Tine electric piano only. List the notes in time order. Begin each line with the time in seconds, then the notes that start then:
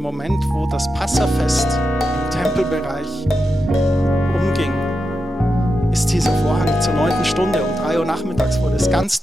Already playing: G#3 B3 D#4 F4 A#4
0.30 A#5
0.51 G#5
0.71 F5
1.12 B3 C#4 D#4 F#4
1.17 A#4
3.66 G#3 C#4 F#4 F5
3.71 A#4
5.40 F#5
6.22 G#3 B3 D#4 F#4
6.27 A#4
8.78 G#3 C#4 F4 F#4
8.83 A#4